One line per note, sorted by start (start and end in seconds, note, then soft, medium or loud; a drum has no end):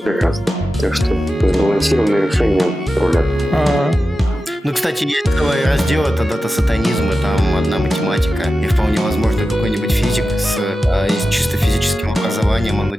0.00 0.97 F#3 medium
0.00 0.99 F#3 medium
0.00 0.96 A#3 medium
0.00 0.75 F4 medium
0.00 0.96 F4 medium
0.00 0.98 F4 medium
0.00 0.99 A#4 medium
0.00 0.97 C#5 medium
0.21 0.41 G#1 medium
0.21 kick medium
0.21 closed hi-hat medium
0.47 snare loud
0.47 clap medium
0.47 closed hi-hat loud
0.61 0.71 F#1 medium
0.74 0.84 C#2 medium
0.74 open hi-hat medium
0.88 0.98 D2 medium
0.99 1.31 D#2 loud
0.99 3.11 D#3 medium
0.99 1.76 D#3 medium
0.99 3.08 A#3 medium
0.99 3.11 C#4 medium
0.99 3.09 D#4 medium
0.99 3.11 F#4 medium
0.99 3.09 F#4 medium
0.99 1.30 F#4 medium
0.99 3.10 C#5 medium
0.99 kick loud
0.99 closed hi-hat medium
1.27 1.81 G#4 loud
1.27 closed hi-hat medium
1.40 1.60 C#2 medium
1.40 kick medium
1.54 snare loud
1.54 clap medium
1.54 closed hi-hat medium
1.80 2.01 D#2 medium
1.80 2.10 G#4 loud
1.80 closed hi-hat medium
2.07 2.34 A#4 loud
2.07 closed hi-hat medium
2.33 2.54 D#2 medium
2.33 2.90 F#4 loud
2.33 kick medium
2.33 closed hi-hat medium
2.60 snare loud
2.60 clap medium
2.60 closed hi-hat loud
2.87 3.07 C2 medium
2.87 3.16 A#4 loud
2.87 open hi-hat medium
3.12 3.43 C#2 loud
3.12 4.18 C#3 medium
3.12 3.89 C#3 medium
3.12 4.17 B3 medium
3.12 4.18 B3 medium
3.12 4.17 F4 medium
3.12 4.18 F4 medium
3.12 4.18 G#4 medium
3.12 4.46 G#4 medium
3.12 4.18 C#5 medium
3.12 kick loud
3.12 closed hi-hat medium
3.40 clap medium
3.40 closed hi-hat medium
3.53 3.73 C#2 medium
3.66 snare loud
3.66 clap medium
3.66 closed hi-hat medium
3.93 4.13 F2 medium
3.93 kick medium
3.93 closed hi-hat medium
4.19 kick loud
4.19 snare medium
4.47 4.58 F4 medium
4.73 5.14 F#4 medium
5.13 5.26 G#4 medium
5.25 5.46 D#2 loud
5.25 9.20 D#3 medium
5.25 6.01 D#3 medium
5.25 7.34 A#3 medium
5.25 9.20 C#4 medium
5.25 7.34 D#4 medium
5.25 11.58 F#4 medium
5.25 7.34 F#4 medium
5.25 5.76 A#4 medium
5.25 7.35 C#5 medium
5.25 kick loud
5.25 closed hi-hat loud
5.25 crash medium
5.52 closed hi-hat medium
5.65 5.75 D#3 medium
5.65 kick medium
5.79 5.99 D#2 medium
5.79 6.21 A#4 medium
5.79 snare loud
5.79 clap medium
5.79 closed hi-hat medium
5.79 tambourine medium
6.05 6.25 D#2 medium
6.05 closed hi-hat medium
6.19 6.34 C#5 medium
6.32 6.85 A#4 loud
6.32 closed hi-hat medium
6.58 6.78 C#2 medium
6.58 kick medium
6.58 closed hi-hat medium
6.85 7.41 A#4 loud
6.85 snare loud
6.85 clap medium
6.85 closed hi-hat loud
6.85 tambourine medium
6.98 7.08 D#2 medium
7.11 7.21 C#2 medium
7.11 open hi-hat medium
7.25 7.35 D2 medium
7.37 7.68 D#2 loud
7.37 8.14 D#3 medium
7.37 9.20 A#3 medium
7.37 9.20 D#4 medium
7.37 9.20 F#4 medium
7.37 7.80 G#4 medium
7.37 9.21 C#5 medium
7.37 kick loud
7.37 closed hi-hat medium
7.65 closed hi-hat medium
7.78 7.88 C#2 medium
7.78 7.94 F#4 medium
7.91 8.34 A#4 loud
7.91 snare loud
7.91 clap medium
7.91 closed hi-hat medium
7.91 tambourine medium
8.17 8.38 D#2 medium
8.17 kick medium
8.17 closed hi-hat medium
8.32 8.46 F4 medium
8.44 8.64 D#2 loud
8.44 8.73 F#4 medium
8.44 closed hi-hat medium
8.71 8.91 C#2 medium
8.71 8.99 F4 medium
8.71 kick medium
8.71 closed hi-hat medium
8.97 9.37 F#4 medium
8.97 snare loud
8.97 clap medium
8.97 closed hi-hat loud
8.97 tambourine medium
9.10 9.20 D#2 medium
9.22 9.34 G#1 loud
9.22 9.99 G#2 medium
9.22 11.31 G#3 medium
9.22 11.60 G#3 medium
9.22 11.32 D#4 medium
9.22 11.32 F#4 medium
9.22 11.60 B4 medium
9.22 11.33 B4 medium
9.22 kick loud
9.22 open hi-hat medium
9.37 9.47 G1 loud
9.37 9.44 G#4 medium
9.50 9.70 G#1 loud
9.50 10.00 B4 loud
9.50 closed hi-hat loud
9.77 closed hi-hat medium
9.90 10.00 G#2 medium
9.90 kick medium
10.03 10.23 G#1 loud
10.03 10.46 B4 loud
10.03 snare loud
10.03 clap medium
10.03 closed hi-hat medium
10.03 tambourine medium
10.30 10.50 G#1 medium
10.30 closed hi-hat medium
10.45 10.59 D#5 loud
10.56 11.10 B4 loud
10.56 closed hi-hat medium
10.83 11.03 F#1 medium
10.83 kick medium
10.83 closed hi-hat medium
11.09 11.65 B4 loud
11.09 snare loud
11.09 clap medium
11.09 closed hi-hat loud
11.09 tambourine medium
11.23 11.33 G#1 medium
11.36 11.46 E1 medium
11.36 open hi-hat medium
11.50 11.60 F1 medium
11.61 11.93 F#1 loud
11.61 12.90 F#3 medium
11.61 12.90 A#3 medium
11.61 12.90 F#4 medium
11.61 12.03 G#4 loud
11.61 12.90 A#4 medium
11.61 12.90 C#5 medium
11.61 12.90 F5 medium
11.61 kick loud
11.61 closed hi-hat medium
11.89 closed hi-hat medium
12.03 12.13 F1 medium
12.16 12.58 A#4 loud
12.16 snare loud
12.16 clap medium
12.16 closed hi-hat medium
12.16 tambourine medium
12.42 12.62 F#1 medium
12.42 kick medium
12.42 closed hi-hat medium
12.57 12.71 F4 medium
12.69 12.89 F#1 medium
12.69 12.90 F#4 medium
12.69 closed hi-hat medium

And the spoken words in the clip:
прекрасно. Так что сбалансированные решения рулят. А, ну, кстати, есть целые разделы это дата-сатанизм, и там одна математика, и вполне возможно какой-нибудь физик с э, чисто физическим образованием, он